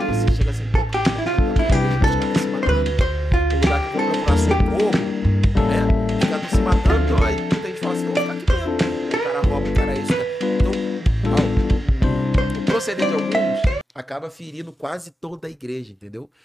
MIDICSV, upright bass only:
0, 0, Header, 1, 2, 480
1, 0, Start_track
1, 0, Key_signature, -1, "minor"
1, 0, Tempo, 645161
1, 1262, Time_signature, 4, 2, 24, 8
1, 10276, End_track
2, 0, Start_track
2, 0, Title_t, "Upright bass"
2, 0, Program_c, 0, 32
2, 61, Note_on_c, 0, 33, 82
2, 894, Note_off_c, 0, 33, 0
2, 1260, Note_on_c, 0, 36, 104
2, 1600, Note_off_c, 0, 36, 0
2, 1979, Note_on_c, 0, 38, 93
2, 2813, Note_off_c, 0, 38, 0
2, 3182, Note_on_c, 0, 40, 108
2, 3520, Note_off_c, 0, 40, 0
2, 3903, Note_on_c, 0, 43, 94
2, 4115, Note_off_c, 0, 43, 0
2, 4144, Note_on_c, 0, 33, 108
2, 4568, Note_off_c, 0, 33, 0
2, 5102, Note_on_c, 0, 38, 97
2, 5440, Note_off_c, 0, 38, 0
2, 6309, Note_on_c, 0, 40, 80
2, 6645, Note_off_c, 0, 40, 0
2, 7024, Note_on_c, 0, 31, 98
2, 7362, Note_off_c, 0, 31, 0
2, 8230, Note_on_c, 0, 33, 76
2, 8565, Note_off_c, 0, 33, 0
2, 8945, Note_on_c, 0, 36, 92
2, 9282, Note_off_c, 0, 36, 0
2, 10150, Note_on_c, 0, 38, 78
2, 10276, Note_off_c, 0, 38, 0
2, 10276, End_track
0, 0, End_of_file